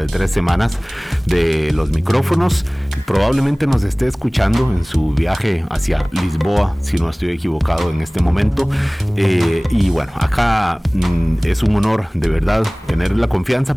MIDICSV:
0, 0, Header, 1, 3, 480
1, 0, Start_track
1, 0, Tempo, 810811
1, 287, Time_signature, 4, 2, 24, 8
1, 7902, End_track
2, 0, Start_track
2, 0, Title_t, "Analog synth bass"
2, 0, Program_c, 0, 38
2, 46, Note_on_c, 0, 28, 97
2, 231, Note_off_c, 0, 28, 0
2, 288, Note_on_c, 0, 30, 115
2, 472, Note_off_c, 0, 30, 0
2, 527, Note_on_c, 0, 32, 51
2, 582, Note_off_c, 0, 32, 0
2, 664, Note_on_c, 0, 32, 86
2, 849, Note_off_c, 0, 32, 0
2, 1007, Note_on_c, 0, 30, 98
2, 1147, Note_on_c, 0, 42, 99
2, 1156, Note_off_c, 0, 30, 0
2, 1488, Note_on_c, 0, 37, 87
2, 1497, Note_off_c, 0, 42, 0
2, 1779, Note_off_c, 0, 37, 0
2, 2207, Note_on_c, 0, 32, 110
2, 2391, Note_off_c, 0, 32, 0
2, 2583, Note_on_c, 0, 34, 85
2, 2846, Note_off_c, 0, 34, 0
2, 2927, Note_on_c, 0, 35, 95
2, 3111, Note_off_c, 0, 35, 0
2, 3408, Note_on_c, 0, 30, 93
2, 3592, Note_off_c, 0, 30, 0
2, 3887, Note_on_c, 0, 37, 99
2, 4178, Note_off_c, 0, 37, 0
2, 4366, Note_on_c, 0, 39, 50
2, 4422, Note_off_c, 0, 39, 0
2, 4504, Note_on_c, 0, 39, 86
2, 4689, Note_off_c, 0, 39, 0
2, 4848, Note_on_c, 0, 37, 86
2, 4954, Note_off_c, 0, 37, 0
2, 4984, Note_on_c, 0, 49, 96
2, 5247, Note_off_c, 0, 49, 0
2, 5327, Note_on_c, 0, 44, 89
2, 5618, Note_off_c, 0, 44, 0
2, 6047, Note_on_c, 0, 30, 119
2, 6231, Note_off_c, 0, 30, 0
2, 6423, Note_on_c, 0, 32, 86
2, 6767, Note_on_c, 0, 34, 93
2, 6776, Note_off_c, 0, 32, 0
2, 6951, Note_off_c, 0, 34, 0
2, 7247, Note_on_c, 0, 30, 85
2, 7431, Note_off_c, 0, 30, 0
2, 7726, Note_on_c, 0, 35, 93
2, 7902, Note_off_c, 0, 35, 0
2, 7902, End_track
3, 0, Start_track
3, 0, Title_t, "Drums"
3, 51, Note_on_c, 9, 46, 79
3, 110, Note_off_c, 9, 46, 0
3, 287, Note_on_c, 9, 36, 102
3, 288, Note_on_c, 9, 42, 78
3, 347, Note_off_c, 9, 36, 0
3, 347, Note_off_c, 9, 42, 0
3, 426, Note_on_c, 9, 42, 71
3, 485, Note_off_c, 9, 42, 0
3, 529, Note_on_c, 9, 42, 55
3, 588, Note_off_c, 9, 42, 0
3, 664, Note_on_c, 9, 36, 101
3, 665, Note_on_c, 9, 42, 55
3, 723, Note_off_c, 9, 36, 0
3, 724, Note_off_c, 9, 42, 0
3, 764, Note_on_c, 9, 42, 66
3, 775, Note_on_c, 9, 26, 112
3, 823, Note_off_c, 9, 42, 0
3, 834, Note_off_c, 9, 26, 0
3, 904, Note_on_c, 9, 42, 50
3, 963, Note_off_c, 9, 42, 0
3, 1004, Note_on_c, 9, 46, 51
3, 1007, Note_on_c, 9, 36, 92
3, 1063, Note_off_c, 9, 46, 0
3, 1066, Note_off_c, 9, 36, 0
3, 1146, Note_on_c, 9, 42, 48
3, 1205, Note_off_c, 9, 42, 0
3, 1245, Note_on_c, 9, 42, 81
3, 1304, Note_off_c, 9, 42, 0
3, 1383, Note_on_c, 9, 42, 49
3, 1442, Note_off_c, 9, 42, 0
3, 1485, Note_on_c, 9, 42, 61
3, 1488, Note_on_c, 9, 36, 97
3, 1544, Note_off_c, 9, 42, 0
3, 1547, Note_off_c, 9, 36, 0
3, 1725, Note_on_c, 9, 42, 65
3, 1733, Note_on_c, 9, 26, 105
3, 1784, Note_off_c, 9, 42, 0
3, 1792, Note_off_c, 9, 26, 0
3, 1867, Note_on_c, 9, 42, 54
3, 1869, Note_on_c, 9, 36, 95
3, 1872, Note_on_c, 9, 37, 101
3, 1926, Note_off_c, 9, 42, 0
3, 1928, Note_off_c, 9, 36, 0
3, 1932, Note_off_c, 9, 37, 0
3, 1968, Note_on_c, 9, 46, 78
3, 2027, Note_off_c, 9, 46, 0
3, 2206, Note_on_c, 9, 42, 77
3, 2207, Note_on_c, 9, 36, 107
3, 2265, Note_off_c, 9, 42, 0
3, 2266, Note_off_c, 9, 36, 0
3, 2584, Note_on_c, 9, 36, 102
3, 2643, Note_off_c, 9, 36, 0
3, 2685, Note_on_c, 9, 42, 69
3, 2696, Note_on_c, 9, 39, 116
3, 2744, Note_off_c, 9, 42, 0
3, 2755, Note_off_c, 9, 39, 0
3, 2926, Note_on_c, 9, 42, 71
3, 2927, Note_on_c, 9, 36, 95
3, 2985, Note_off_c, 9, 42, 0
3, 2987, Note_off_c, 9, 36, 0
3, 3063, Note_on_c, 9, 36, 89
3, 3122, Note_off_c, 9, 36, 0
3, 3167, Note_on_c, 9, 42, 84
3, 3226, Note_off_c, 9, 42, 0
3, 3407, Note_on_c, 9, 42, 58
3, 3466, Note_off_c, 9, 42, 0
3, 3553, Note_on_c, 9, 37, 65
3, 3612, Note_off_c, 9, 37, 0
3, 3647, Note_on_c, 9, 42, 68
3, 3654, Note_on_c, 9, 39, 104
3, 3706, Note_off_c, 9, 42, 0
3, 3714, Note_off_c, 9, 39, 0
3, 3793, Note_on_c, 9, 37, 106
3, 3852, Note_off_c, 9, 37, 0
3, 3887, Note_on_c, 9, 36, 110
3, 3890, Note_on_c, 9, 42, 72
3, 3946, Note_off_c, 9, 36, 0
3, 3950, Note_off_c, 9, 42, 0
3, 4127, Note_on_c, 9, 42, 79
3, 4187, Note_off_c, 9, 42, 0
3, 4504, Note_on_c, 9, 36, 96
3, 4564, Note_off_c, 9, 36, 0
3, 4605, Note_on_c, 9, 42, 74
3, 4616, Note_on_c, 9, 39, 111
3, 4664, Note_off_c, 9, 42, 0
3, 4675, Note_off_c, 9, 39, 0
3, 4846, Note_on_c, 9, 42, 74
3, 4848, Note_on_c, 9, 36, 86
3, 4905, Note_off_c, 9, 42, 0
3, 4907, Note_off_c, 9, 36, 0
3, 4984, Note_on_c, 9, 36, 85
3, 5043, Note_off_c, 9, 36, 0
3, 5087, Note_on_c, 9, 42, 82
3, 5147, Note_off_c, 9, 42, 0
3, 5328, Note_on_c, 9, 42, 60
3, 5388, Note_off_c, 9, 42, 0
3, 5474, Note_on_c, 9, 37, 67
3, 5533, Note_off_c, 9, 37, 0
3, 5568, Note_on_c, 9, 42, 66
3, 5576, Note_on_c, 9, 39, 104
3, 5627, Note_off_c, 9, 42, 0
3, 5635, Note_off_c, 9, 39, 0
3, 5710, Note_on_c, 9, 36, 98
3, 5715, Note_on_c, 9, 37, 105
3, 5769, Note_off_c, 9, 36, 0
3, 5774, Note_off_c, 9, 37, 0
3, 5805, Note_on_c, 9, 36, 106
3, 5809, Note_on_c, 9, 46, 83
3, 5864, Note_off_c, 9, 36, 0
3, 5868, Note_off_c, 9, 46, 0
3, 6045, Note_on_c, 9, 42, 81
3, 6047, Note_on_c, 9, 36, 106
3, 6105, Note_off_c, 9, 42, 0
3, 6106, Note_off_c, 9, 36, 0
3, 6424, Note_on_c, 9, 36, 100
3, 6483, Note_off_c, 9, 36, 0
3, 6523, Note_on_c, 9, 42, 71
3, 6534, Note_on_c, 9, 39, 114
3, 6582, Note_off_c, 9, 42, 0
3, 6593, Note_off_c, 9, 39, 0
3, 6764, Note_on_c, 9, 42, 71
3, 6766, Note_on_c, 9, 36, 92
3, 6824, Note_off_c, 9, 42, 0
3, 6826, Note_off_c, 9, 36, 0
3, 6902, Note_on_c, 9, 36, 84
3, 6961, Note_off_c, 9, 36, 0
3, 7004, Note_on_c, 9, 42, 81
3, 7064, Note_off_c, 9, 42, 0
3, 7245, Note_on_c, 9, 42, 59
3, 7304, Note_off_c, 9, 42, 0
3, 7392, Note_on_c, 9, 37, 64
3, 7451, Note_off_c, 9, 37, 0
3, 7485, Note_on_c, 9, 42, 68
3, 7493, Note_on_c, 9, 39, 106
3, 7544, Note_off_c, 9, 42, 0
3, 7552, Note_off_c, 9, 39, 0
3, 7629, Note_on_c, 9, 36, 96
3, 7632, Note_on_c, 9, 37, 110
3, 7688, Note_off_c, 9, 36, 0
3, 7691, Note_off_c, 9, 37, 0
3, 7729, Note_on_c, 9, 42, 73
3, 7788, Note_off_c, 9, 42, 0
3, 7902, End_track
0, 0, End_of_file